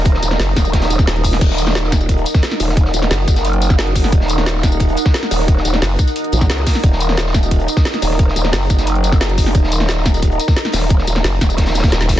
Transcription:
<<
  \new Staff \with { instrumentName = "Ambient pad" } { \time 4/4 \key ees \minor \tempo 4 = 177 << { bes''1 | ges''1~ | ges''1~ | ges''1~ |
ges''1 | bes''1~ | bes''1~ | bes''1~ |
bes''1 | } \\ { <ees' bes' ees''>1~ | <ees' bes' ees''>1~ | <ees' bes' ees''>1~ | <ees' bes' ees''>1~ |
<ees' bes' ees''>1~ | <ees' bes' ees''>1~ | <ees' bes' ees''>1~ | <ees' bes' ees''>1~ |
<ees' bes' ees''>1 | } >> }
  \new Staff \with { instrumentName = "Wobble bass" } { \clef bass \time 4/4 \key ees \minor r4 ges,,8 r4. ees,,4 | r1 | r4 ges,,8 r2 r8 | r1 |
r4 ges,,8 r4 bes,,8 r4 | r1 | r4 ges,,8 r2 r8 | r1 |
r4 ges,,8 r4. ees,,4 | }
  \new Staff \with { instrumentName = "Wobble bass" } { \clef bass \time 4/4 \key ees \minor ees,,8 ees,,8 r8 ees,,4. r4 | ees,,2~ ees,,8 r4 ees,,8~ | ees,,8 ees,,8 r8 ges,,2~ ges,,8 | ees,,2~ ees,,8 r4 ees,,8~ |
ees,,8 ees,,8 r2 des,8 r8 | ees,,2~ ees,,8 r4 ees,,8~ | ees,,8 ees,,8 r8 ges,,2~ ges,,8 | ees,,2~ ees,,8 r4 ees,,8~ |
ees,,8 ees,,8 r8 ees,,4. r4 | }
  \new DrumStaff \with { instrumentName = "Drums" } \drummode { \time 4/4 <hh bd>16 sn16 <hh tamb>16 sn16 <hh hho sn tamb>8 <hh bd sn tamb>16 <hh tamb>16 <hh bd sn>16 <hh sn>16 <hh tamb>16 <bd sn tamb>16 <hh sn>16 hh16 <hh hho bd tamb>16 sn16 | <cymc hh bd>16 sn16 <hh tamb>16 sn16 <hh sn tamb>16 sn16 <hh bd sn tamb>16 <hh tamb>16 <hh bd>16 hh16 <hh tamb>16 <bd sn tamb>16 <hh sn>16 <hh sn>16 <hh hho tamb>16 sn16 | <hh bd>16 sn16 <hh tamb>16 sn16 <hh hho sn tamb>8 <hh bd tamb>16 <hh sn tamb>16 hh16 hh16 <hh tamb>16 <bd sn tamb>16 <hh sn>16 hh16 <hh hho bd tamb>16 sn16 | <hh bd>16 sn16 <hh tamb>16 sn16 <hh sn tamb>16 sn16 <hh bd sn tamb>16 <hh tamb>16 <hh bd>16 hh16 <hh tamb>16 <bd sn tamb>16 <hh sn>16 <hh sn>16 <hh hho tamb>16 sn16 |
<hh bd>16 sn16 <hh tamb>16 sn16 <hh hho sn tamb>8 <hh bd tamb>16 <hh tamb>16 hh16 hh16 <hh tamb>16 <bd sn tamb>16 <hh sn>16 hh16 <hh hho bd sn tamb>16 sn16 | <hh bd>16 sn16 <hh tamb>16 sn16 <hh sn tamb>16 sn16 <hh bd sn tamb>16 <hh tamb>16 <hh bd>16 hh16 <hh tamb>16 <bd sn tamb>16 <hh sn>16 <hh sn>16 <hh hho tamb>16 sn16 | <hh bd>16 sn16 <hh tamb>16 sn16 <hh hho sn tamb>8 <hh bd tamb>16 <hh sn tamb>16 hh16 hh16 <hh tamb>16 <bd sn tamb>16 <hh sn>16 hh16 <hh hho bd tamb>16 sn16 | <hh bd>16 sn16 <hh tamb>16 sn16 <hh sn tamb>16 sn16 <hh bd sn tamb>16 <hh tamb>16 <hh bd>16 hh16 <hh tamb>16 <bd sn tamb>16 <hh sn>16 <hh sn>16 <hh hho sn tamb>16 sn16 |
<hh bd>16 sn16 <hh tamb>16 sn16 <hh hho sn tamb>8 <hh bd sn tamb>16 <hh tamb>16 <hh bd sn>16 <hh sn>16 <hh sn tamb>32 <hh sn>32 <hh bd sn tamb>32 <hh sn>32 <hh sn>16 <hh sn>16 <hh hho bd sn tamb>8 | }
>>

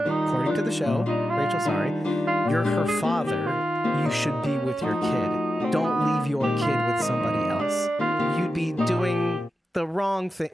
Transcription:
<<
  \new Staff \with { instrumentName = "Tenor saxophone" } { \time 4/4 \key ees \major \tempo 4 = 151 ees'4 d'8 r4 ees'8 f'4 | ees'8 r4 f'8 g'4 aes'8 r8 | g'8 f'4. ees'4 des'8 des'8 | ees'2 c'8 ces'4 r8 |
g'8 f'4 ees'4. d'4 | f'4. r8 ees'8 g'4 r8 | }
  \new Staff \with { instrumentName = "Nylon-string guitar" } { \time 4/4 \key ees \major << { <g f'>4 <g d' f'>4. <g d' f'>4. | <g d' f'>4 <g d' f'>4 r8 <aes d' g'>4 <bes c' g'>8~ | <bes c' g'>4 r8 <bes c' g'>4. <bes des' g'>8 r8 | <a ees' ges'>8 <a ees' ges'>4. <a ees' ges'>4 <dis a cis'>4 |
<ees aes c'>4 r8 <ees aes c'>4. <aes d' g'>8 r8 | <bes c' g'>8 <bes c' g'>4. <bes c' g'>2 | } \\ { ees2 bes,2 | ees2 bes,4 r4 | ees2 bes,4 r4 | f2 c4 r4 |
bes,2 f,4 r4 | ees2 bes,2 | } >> }
>>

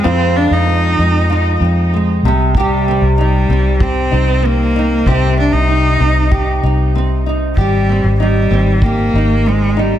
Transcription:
<<
  \new Staff \with { instrumentName = "Nylon-string guitar" } { \time 4/4 \key c \minor \tempo 4 = 96 <f, aes c' f'>8 aes8 c'8 aes8 f'8 c'8 aes8 c8 | <c g'>8 c'8 ees'8 c'8 g'8 ees'8 c'8 ees'8 | <c g'>8 c'8 ees'8 c'8 g'8 ees'8 c'8 ees'8 | g'8 c'8 ees'8 c'8 g'8 ees'8 c'8 ees'8 | }
  \new Staff \with { instrumentName = "Cello" } { \time 4/4 \key c \minor c'8 d'16 ees'4. r4. r16 | g4 g4 c'4 bes4 | c'8 d'16 ees'4. r4. r16 | g4 g4 bes4 aes8 g8 | }
  \new Staff \with { instrumentName = "Fingered electric bass" } { \clef bass \time 4/4 \key c \minor f,8. f,8. f,4 f,4 c,8~ | c,8. c,8. c,4 c,4. | c,8. c,8. c,4 c,4. | aes,,8. aes,,8. aes,,4 aes,,4. | }
  \new DrumStaff \with { instrumentName = "Drums" } \drummode { \time 4/4 r4 r4 r4 r4 | bd4 r4 bd4 r4 | bd4 r4 bd4 r4 | bd4 r4 bd4 r4 | }
>>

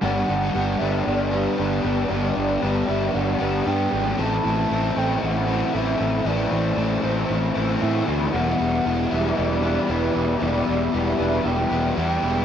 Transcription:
<<
  \new Staff \with { instrumentName = "Flute" } { \time 4/4 \key g \major \tempo 4 = 116 fis''4. e''8 d''4 b'4 | d''4 r8 e''8 fis''4 g''4 | a''4. g''8 fis''4 e''4 | d''4. c''2 r8 |
fis''4. e''8 d''4 b'4 | d''4 r8 e''8 g''4 g''4 | }
  \new Staff \with { instrumentName = "Ambient pad" } { \time 4/4 \key g \major r1 | r1 | r1 | r1 |
<g' d'' e'' b''>1~ | <g' d'' e'' b''>1 | }
  \new Staff \with { instrumentName = "Overdriven electric guitar" } { \time 4/4 \key g \major <g, d g b d' g'>8 <g b d' g'>8 <g b d' g'>8 <g b d' g'>4 <g b d' g'>8 <g b d' g'>4 | <g, d g b d' g'>8 <g b d' g'>8 <g b d' g'>8 <g b d' g'>4 <g b d' g'>8 <g b d' g'>4 | <a, e a c' e'>8 <a c' e'>8 <e a c' e'>8 <a c' e'>4 <a c' e'>8 <e a c' e'>4 | <a, e a c' e'>8 <a c' e'>8 <e a c' e'>8 <a c' e'>4 <a c' e'>8 <e a c' e'>4 |
<e, b, e g b e'>8 <e g b e'>8 <e g b e'>8 <e g b e'>4 <e g b e'>8 <e g b e'>4 | <e, b, e g b e'>8 <e g b e'>8 <e g b e'>8 <e g b e'>4 <e g b e'>8 <e g b e'>4 | }
  \new Staff \with { instrumentName = "Overdriven electric guitar" } { \time 4/4 \key g \major <g, d g b d'>8 <g b d'>8 <d g b d'>8 <g b d'>8 <g, d g b d'>8 <g b d'>8 <d g b d'>8 <g b d'>8 | <g, d g b d'>8 <g b d'>8 <d g b d'>8 <g b d'>8 <g, d g b d'>8 <g b d'>8 <d g b d'>8 <g b d'>8 | <a, e a c' e'>8 <a c' e'>8 <e a c' e'>8 <a c' e'>8 <a, e a c' e'>8 <a c' e'>8 <e a c' e'>8 <a c' e'>8 | <a, e a c' e'>8 <a c' e'>8 <e a c' e'>8 <a c' e'>8 <a, e a c' e'>8 <a c' e'>8 <e a c' e'>8 <a c' e'>8 |
<e g b e'>8 <g b e'>8 <e g b e'>8 <g b e'>8 <e g b e'>8 <g b e'>8 <e g b e'>8 <g b e'>8 | <e g b e'>8 <g b e'>8 <e g b e'>8 <g b e'>8 <e g b e'>8 <g b e'>8 <e g b e'>8 <g b e'>8 | }
  \new Staff \with { instrumentName = "Clean electric guitar" } { \time 4/4 \key g \major r4 b8 d'4 b4 b8~ | b4 b8 d'4 b4 b8 | e8 e8 a8 c'8 e8 a8 e8 a8 | e8 e8 a8 c'8 e8 a8 e8 a8 |
e8 e8 b8 d'8 e8 b8 e8 b8 | e8 e8 b8 d'8 e8 b8 e8 b8 | }
  \new Staff \with { instrumentName = "Fingered electric bass" } { \clef bass \time 4/4 \key g \major g,,8 g,,8 g,,8 g,,8 g,,4 g,,8 g,,8 | g,,8 g,,8 g,,8 g,,8 g,,8 g,,8 g,8 aes,,8 | a,,8 a,,8 a,,8 a,,8 a,,4 a,,8 a,,8 | a,,8 a,,8 a,,8 a,,8 a,,8 a,,8 a,8 d,8 |
e,,8 e,,8 e,,8 e,,8 e,,4 e,,8 e,,8 | e,,8 e,,8 e,,8 e,,8 e,,8 e,,8 e,8 e,,8 | }
>>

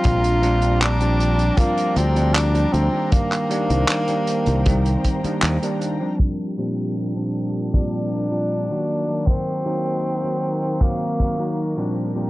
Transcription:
<<
  \new Staff \with { instrumentName = "String section" } { \time 4/4 \key c \dorian \tempo 4 = 78 << { bes''1~ | bes''1 | bes'1~ | bes'1 | } \\ { <f' d'' g''>1 | <ees c'' g''>1 | <f d' g'>2.~ <f d' g'>8 <ees bes ges'>8~ | <ees bes ges'>2.~ <ees bes ges'>8 <f d' g'>8 | } >> }
  \new Staff \with { instrumentName = "Tenor saxophone" } { \time 4/4 \key c \dorian f'4 d'4 bes8 c'8 d'8 c'8 | bes2. r4 | r2 d'2 | c'2 bes4. r8 | }
  \new Staff \with { instrumentName = "Tine electric piano" } { \clef bass \time 4/4 \key c \dorian <f g c' d'>8 <f g c' d'>8. <f g c' d'>8. <f g c' d'>8. <f g c' d'>8 <f g c' d'>8 <ees g bes d'>16~ | <ees g bes d'>8 <ees g bes d'>8. <ees g bes d'>8. <ees g bes c'>8. <ees g bes d'>8 <ees g bes d'>8 <f g c' d'>16~ | <f g c' d'>8 <bes, f g c' d'>8. <bes, f g c' d'>8. <bes, f g c' d'>8. <bes, f g c' d'>8 <ees ges bes ges'>8 <ees ges bes ees'>16~ | <ees ges bes ees'>8 <ees ges bes ees'>8. <ees ges bes ees'>8. <ees ges bes c'>8. <ees ges bes ees'>8 <bes, f g c' d'>8 <bes, f g c' d'>16 | }
  \new Staff \with { instrumentName = "Fingered electric bass" } { \clef bass \time 4/4 \key c \dorian bes,,2 r8 d,4 d,16 r16 | r8. c,16 r8. c,8. r8 ees,16 r8. | r1 | r1 | }
  \new DrumStaff \with { instrumentName = "Drums" } \drummode { \time 4/4 <hh bd>16 hh16 hh16 hh16 <hc hh>16 hh16 hh16 hh16 <hh bd>16 hh16 hh16 hh16 <hc hh>16 hh16 hh8 | <hh bd>16 <hc hh>16 hh16 hh16 <hc hh>16 hh16 hh16 hh16 <hh bd>16 hh16 <hh bd>16 hh16 <hc hh>16 hh16 hh8 | bd4 r4 bd4 r4 | bd4 r4 bd8 bd8 r4 | }
>>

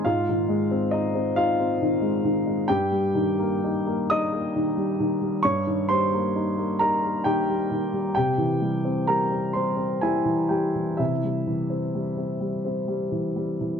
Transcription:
<<
  \new Staff \with { instrumentName = "Upright piano" } { \time 6/8 \key c \phrygian \tempo 4. = 44 <f' f''>4 <ees' ees''>8 <f' f''>4. | <g' g''>4. <ees'' ees'''>4. | <des'' des'''>8 <c'' c'''>4 <bes' bes''>8 <g' g''>4 | <g' g''>4 <bes' bes''>8 <c'' c'''>8 <e' aes''>8 <g' g''>8 |
<e' e''>4. r4. | }
  \new Staff \with { instrumentName = "Upright piano" } { \clef bass \time 6/8 \key c \phrygian <aes, aes>16 ees16 aes16 c'8 c'16 ees'16 c'16 ees16 aes16 ees16 aes16 | g,16 g16 ees16 bes16 ees'16 bes16 ees'16 bes16 ees16 g16 ees16 g16 | g,16 ees16 g16 bes16 ees'16 bes16 ees'16 bes16 ees16 g16 ees16 g16 | c16 e16 g16 c'16 g16 c'16 g16 c'16 g16 e16 g16 e16 |
c16 g16 e16 c'16 g16 c'16 g16 c'16 g16 e16 g16 e16 | }
>>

